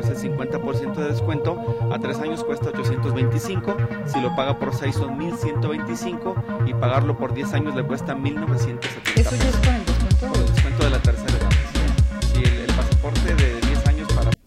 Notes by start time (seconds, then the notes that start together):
Already playing: A#4
0.03 A#2
0.16 G#3
0.26 C#3
0.39 A#3
0.50 F3
0.63 A#3
0.73 A#2
0.86 G#3
0.97 F3
1.09 A#2
1.20 G#2
1.33 C#3
1.44 A#2
1.56 A#3
1.67 A#2
1.80 A#2
1.90 A#3
2.03 G#3
2.14 A#3
2.27 A#3
2.37 A#3
2.50 A#3
2.61 A#2
2.74 G#3
2.84 A#2
2.97 A#2
3.08 A#2
3.20 A#2
3.31 A#2
3.44 A#3
3.54 A#2
3.67 G#3
3.78 A#2
3.91 G#3
4.01 C#3
4.14 A#3 G#5
4.25 F3
4.38 A#3
4.48 A#2
4.61 G#3
4.72 B2
4.85 A#2
4.95 G#2
5.08 A#3
5.18 F3
5.31 A#3
5.42 A#2
5.55 A#2
5.65 A#3
5.78 G#3
5.89 A#3
6.02 A#3
6.12 A#3
6.25 A#3
6.36 A#2
6.49 G#3
6.59 A#2
6.72 A#2
6.83 A#2
6.96 A#2
7.06 A#2
7.19 A#3
7.30 A#2
7.42 G#3
7.53 A#2
7.66 G#3
7.76 C#3
7.89 A#3
8.00 F3
8.13 A#3
8.23 A#2
8.36 G#3
8.47 B2
8.60 A#2
8.83 clap
9.06 clap
9.17 A#2 C#5, kick, closed hi-hat, crash, ride
9.30 A#2
9.40 A#1 A#3, snare, open hi-hat
9.53 A#1 G#3, cross-stick, closed hi-hat
9.64 A#3, kick, clap, closed hi-hat, ride
9.77 A#3
9.87 A#1 A#3, snare, open hi-hat
10.00 A#3, closed hi-hat
10.11 A#2, kick, closed hi-hat, ride
10.23 G#3
10.34 A#1 A#2, cross-stick, open hi-hat
10.47 A#2, closed hi-hat
10.57 A#2, kick, clap, closed hi-hat, ride
10.70 A#2
10.81 A#1 A#2, snare, open hi-hat
10.94 A#3, closed hi-hat
11.04 A#2, kick, closed hi-hat, ride
11.17 G#3
11.28 A#1 A#2, snare, open hi-hat
11.41 A#1 G#3, cross-stick, closed hi-hat
11.51 C#3, kick, clap, closed hi-hat, ride
11.64 A#3
11.75 A#1 F3, snare, open hi-hat
11.87 A#3, closed hi-hat
11.98 A#2, kick, closed hi-hat, ride
12.11 G#3
12.22 A#1 B2, open hi-hat
12.34 A#2, closed hi-hat
12.45 G#2, kick, clap, closed hi-hat, ride
12.58 A#3
12.69 A#1 F3, cross-stick, snare, open hi-hat
12.81 A#3, closed hi-hat
12.92 A#2, kick, closed hi-hat, ride
13.05 A#2
13.15 A#1 A#3, snare, open hi-hat
13.28 A#1 G#3, cross-stick, closed hi-hat
13.39 A#3, kick, clap, closed hi-hat, ride
13.52 A#3
13.62 A#1 A#3, snare, open hi-hat
13.75 A#3, closed hi-hat
13.86 A#2, kick, closed hi-hat, ride
13.99 G#3
14.09 A#1 A#2, cross-stick, open hi-hat
14.22 A#2, closed hi-hat